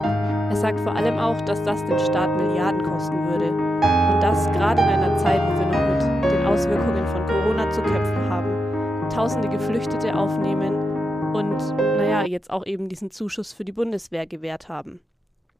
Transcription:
<<
  \new Staff \with { instrumentName = "Grand piano" } { \time 4/4 \key aes \major \tempo 4 = 61 f''4 ees''4 c''4. r8 | aes''4 g''8 f''8 ees''8 des''4 bes'8 | aes'2.~ aes'8 c''8 | }
  \new Staff \with { instrumentName = "Grand piano" } { \clef bass \time 4/4 \key aes \major aes,16 ees'16 aes16 ees'16 ees16 ees'16 aes16 ees'16 ees16 ees'16 aes16 ees'16 ees16 ees'16 aes16 ees'16 | f,16 aes16 ees16 f'16 c16 aes16 ees16 f'16 des,16 bes16 f16 f'16 ees,16 bes16 g16 ees'16 | aes,16 c'16 aes16 ees'16 ees16 c'16 aes16 ees'16 ees16 c'16 aes16 ees'16 ees16 c'16 aes16 ees'16 | }
>>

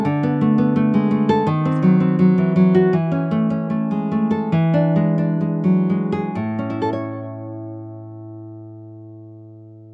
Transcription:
\new Staff \with { instrumentName = "Nylon-string guitar" } { \time 4/4 \key a \major \tempo 4 = 71 << { r4. r16 a'16 r4. r16 fis'16 | r4. r16 a'16 r4. r16 gis'16 | <a, cis' e' a' cis''>1 | } \\ { d16 b16 a16 b16 a16 gis16 a8 dis16 bis16 fis16 bis16 fis16 e16 fis8 | e16 cis'16 a16 cis'16 a16 gis16 a8 e16 d'16 gis16 d'16 gis16 fis16 gis8 | r1 | } >> }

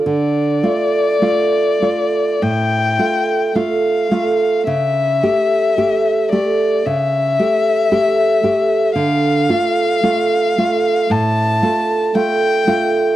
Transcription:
<<
  \new Staff \with { instrumentName = "Violin" } { \time 4/4 \key d \minor \tempo 4 = 55 d''2 g''4 f''4 | e''4. d''8 e''2 | f''2 a''4 g''4 | }
  \new Staff \with { instrumentName = "Nylon-string guitar" } { \time 4/4 \key d \minor d8 <a f'>8 <a f'>8 <a f'>8 a,8 <a f'>8 <a f'>8 <a f'>8 | cis8 <a g'>8 <a g'>8 <a g'>8 cis8 <a g'>8 <a g'>8 <a g'>8 | d8 <a f'>8 <a f'>8 <a f'>8 a,8 <a f'>8 <a f'>8 <a f'>8 | }
>>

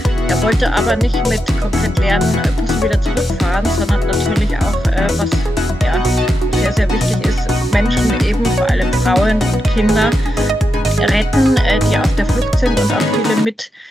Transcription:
<<
  \new Staff \with { instrumentName = "Analog polysynth" } { \time 4/4 \key e \major \tempo 4 = 125 <e b fis' gis' e'' fis''>8. <e b fis' gis' e'' fis''>16 r8 <e b fis' gis' e'' fis''>16 r8 <e b fis' gis' e'' fis''>16 r8 <e b fis' gis' e'' fis''>16 r16 <e b fis' gis' e'' fis''>16 r16 | <e b fis' gis' e'' fis''>8. <e b fis' gis' e'' fis''>16 r8 <e b fis' gis' e'' fis''>16 r8 <e b fis' gis' e'' fis''>16 r8 <e b fis' gis' e'' fis''>16 r16 <e b fis' gis' e'' fis''>16 r16 | <e b fis' gis' e'' fis''>8. <e b fis' gis' e'' fis''>16 r8 <e b fis' gis' e'' fis''>16 r8 <e b fis' gis' e'' fis''>16 r8 <e b fis' gis' e'' fis''>16 r16 <b, b fis' gis' e'' fis''>16 r16 | <b, b dis' fis' dis'' fis''>8. <b, b dis' fis' dis'' a''>16 r8 <b, b dis' fis' dis'' fis''>16 r8 <b, b dis' fis' dis'' a''>16 r8 <b, b dis' fis' dis'' fis''>16 r16 <b, b dis' fis' dis'' fis''>16 r16 |
<b, b dis' fis' dis'' fis''>8. <b, b dis' fis' dis'' a''>16 r8 <b, b dis' fis' dis'' fis''>16 r8 <b, b dis' fis' dis'' a''>16 r8 <b, b dis' fis' dis'' fis''>16 r16 <gis, b dis' fis' dis'' fis''>16 r16 | <gis, gis b dis' b' dis''>8. <gis, gis b dis' b' gis''>16 r8 <gis, gis b dis' b' dis''>16 r8 <gis, gis b dis' b' gis''>16 r8 <gis, gis b dis' b' dis''>16 r16 <gis, gis b dis' b' dis''>16 r16 | <gis, gis b dis' b' dis''>8. <gis, gis b dis' b' gis''>16 r8 <gis, gis b dis' b' dis''>16 r8 <gis, gis b dis' b' gis''>16 r16 <gis, gis b dis' b' cis''>16 <gis, gis b dis' b' cis''>16 r16 <gis b dis' b' cis''>16 r16 | }
  \new Staff \with { instrumentName = "Synth pluck" } { \time 4/4 \key e \major b'16 e'16 e'16 e'16 r16 e'16 e'16 cis''16 e'16 e'16 b'16 e'16 e'16 dis''16 e'16 e'16 | b'16 e'16 e'16 e'16 r16 e'16 e'16 cis''16 e'16 e'16 b'16 e'16 e'16 dis''16 e'16 e'16 | b'16 e'16 e'16 e'16 r16 e'16 e'16 cis''16 e'16 e'16 b'16 e'16 e'16 gis'16 e'16 e'16 | dis''16 fis'16 fis'16 fis'16 r16 fis'16 fis'16 dis''16 fis'16 fis'16 dis''16 fis'16 fis'16 fis''16 fis'16 fis'16 |
b'16 b16 b16 b16 r16 b16 b16 cis''16 b16 b16 b'16 b16 b16 dis''16 b16 b16 | dis''16 gis'16 gis'16 gis'16 r16 gis'16 gis'16 dis''16 gis'16 gis'16 dis''16 gis'16 gis'16 fis''16 gis'16 gis'16 | b'16 dis'16 dis'16 dis'16 r16 dis'16 dis'16 cis''16 dis'16 dis'16 b'16 dis'16 dis'16 gis'16 dis'16 dis'16 | }
  \new Staff \with { instrumentName = "Analog synth bass" } { \clef bass \time 4/4 \key e \major r8 e,,8 r8 e,,8 r8 e,,8 r8 e,,8 | r8 e,,8 r8 e,,8 r8 e,,8 r8 e,,8 | r8 e,,8 r8 e,,8 r8 e,8 r8 e,,8 | r8 b,,8 r8 b,,8 r8 b,,8 r8 b,,8 |
r8 b,,8 r8 b,,8 r8 b,,8 r8 b,,8 | r8 gis,,8 r8 gis,,8 r8 gis,,8 r8 gis,,8 | r8 gis,,8 r8 gis,,8 r8 gis,8 r4 | }
  \new DrumStaff \with { instrumentName = "Drums" } \drummode { \time 4/4 <hh bd>16 hh16 hho16 hh16 <hh bd sn>16 <cgho hh>16 <cgho cgl hho>16 hh16 <hh bd>16 <cgho hh>16 hho16 hh16 <hh bd sn>16 hh16 <cgho hho>16 <cgl hh>16 | <hh bd>16 hh16 hho16 hh16 <hh bd sn>16 <cgho hh>16 <cgho hho>16 hh16 <hh bd>16 <cgho hh>16 hho16 <cgl hh>16 <hh bd sn>16 hh16 <cgho hho>8 | <hh bd>16 hh16 hho16 hh16 <hh bd sn>16 <cgho hh>16 <cgho cgl hho bd>16 hh16 <hh bd>16 <cgho hh>16 hho16 hh16 <hh bd sn>16 hh16 <cgho hho>16 <cgl hh>16 | <hh bd>16 hh16 hho16 hh16 <hh bd sn>16 <cgho hh>16 <cgho hho>16 hh16 <hh bd>16 <cgho hh>16 hho16 <cgl hh>16 <hh bd sn>16 hh16 <cgho hho>8 |
<hh bd>16 hh16 hho16 hh16 <hh bd sn>16 <cgho hh>16 <cgho cgl hho>16 hh16 <hh bd>16 <cgho hh>16 hho16 hh16 <hh bd sn>16 hh16 <cgho hho>16 <cgl hh>16 | <hh bd>16 hh16 hho16 hh16 <hh bd sn>16 <cgho hh>16 <cgho hho>16 hh16 <hh bd>16 <cgho hh>16 hho16 <cgl hh>16 <hh bd sn>16 hh16 <cgho hho>8 | <hh bd>16 hh16 hho16 hh16 <hh bd sn>16 <cgho hh>16 <cgho cgl hho bd>16 hh16 <hh bd>16 <cgho hh>16 hho16 <hh sn>16 <hh sn>16 <hh sn>16 <cgho hho sn>16 <cgl hh sn>16 | }
>>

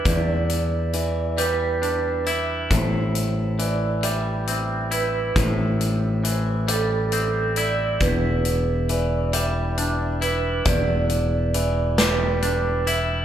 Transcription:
<<
  \new Staff \with { instrumentName = "Vibraphone" } { \time 6/8 \key e \minor \tempo 4. = 45 d''4 d''8 b'4 e''8 | c''4 d''8 e''4 b'8 | c''4 c''8 a'4 d''8 | b'4 d''8 e''4 b'8 |
d''4 d''8 b'4 e''8 | }
  \new Staff \with { instrumentName = "Clean electric guitar" } { \clef bass \time 6/8 \key e \minor <e, e g d' e'>4 e8 g8 d'8 e'8 | a,4 e8 g8 c'8 e'8 | a,4 e8 g8 c'8 e'8 | e,4 e8 g8 d'8 e'8 |
e,4 e8 g8 d'8 e'8 | }
  \new Staff \with { instrumentName = "Fingered electric bass" } { \clef bass \time 6/8 \key e \minor e,2. | a,,2. | a,,2. | e,,2. |
e,,2. | }
  \new DrumStaff \with { instrumentName = "Drums" } \drummode { \time 6/8 <hh bd>8 hh8 hh8 hh8 hh8 hh8 | <hh bd>8 hh8 hh8 hh8 hh8 hh8 | <hh bd>8 hh8 hh8 hh8 hh8 hh8 | <hh bd>8 hh8 hh8 hh8 hh8 hh8 |
<hh bd>8 hh8 hh8 <hh sn>8 hh8 hh8 | }
>>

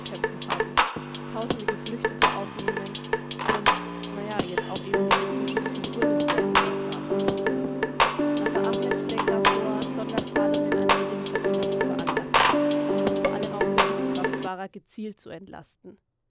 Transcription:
<<
  \new Staff \with { instrumentName = "Felt piano" } { \time 4/4 \key g \minor \tempo 4 = 166 r1 | r1 | r1 | r4. g4 c'8 r4 |
r8 d'8 r8 g8 r4. g8~ | g8 c'8 r4. d'8 r8 g8 | r4. g4 c'8 r4 | r8 d'8 r8 g8 r4. g8~ |
g8 c'8 r4. d'8 r8 g8 | r4. g4 c'8 r4 | }
  \new Staff \with { instrumentName = "808-style bass" } { \clef bass \time 4/4 \key g \minor g,,2 r8 g,,4. | g,,2 g,,4 g,,4~ | g,,2 bes,,2 | g,,4 g,,2. |
g,,4 g,,2. | g,,4 g,,2. | g,,4 g,,2 g,,4 | g,,4 g,,2. |
g,,4 g,,2. | g,,4 g,,2. | }
  \new DrumStaff \with { instrumentName = "Drums" } \drummode { \time 4/4 hh16 hh16 ss8 hh16 hc16 ss8 <hc hh>16 hh8. hh8. hh16 | <hh bd>16 hh16 ss8 hh8 ss8 <hc hh>16 hh8. hh16 ss16 ss16 hh16 | hh16 hh16 ss8 hh16 hc32 hc32 <hc bd ss>32 hc16. <hc hh>16 hh8. hh8. hh16 | <cymc hh bd>16 hh16 ss8 hh8 ss8 <hc hh>16 hh8. hh16 ss16 ss16 hh16 |
hh16 hh16 ss8 hh16 hc16 ss8 <hc hh>16 hh8. hh8. hh16 | <hh bd>16 hh16 ss8 r8 ss8 <hc hh>16 hh8. hh16 ss16 ss16 hh16 | hh16 hh16 ss8 hh16 hc16 ss8 <hc hh>16 hh8. hh8. hh16 | <hh bd>16 hh16 ss8 hh8 ss8 <hc hh>16 hh8. hh16 ss16 ss16 hh16 |
hh16 hh16 ss8 hh16 hc16 ss8 <hc hh>32 hc32 <hc hh>32 hc8 r32 hh8. hh16 | <hh bd>16 hh16 ss8 hh8 ss8 <hc hh>16 hh8. hh16 ss16 ss16 hh16 | }
>>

